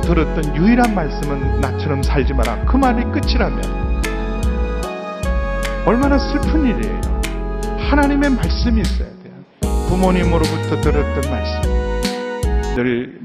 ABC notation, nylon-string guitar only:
X:1
M:4/4
L:1/16
Q:1/4=75
K:F#dor
V:1 name="Nylon-string guitar"
[F,A,EG]2 A,2 E2 A,2 F z E2 A,2 E2 | F,2 A,2 E2 A,2 F z E2 A,2 E2 | F,2 A,2 E2 A,2 F G E2 z4 | [G,^A]2 E F G A B,4 F2 B,2 E F |]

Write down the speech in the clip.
들었던 유일한 말씀은 나처럼 살지 마라. 그 말이 끝이라면 얼마나 슬픈 일이에요. 하나님의 말씀이 있어야 돼요. 부모님으로부터 들었던 말씀. 늘,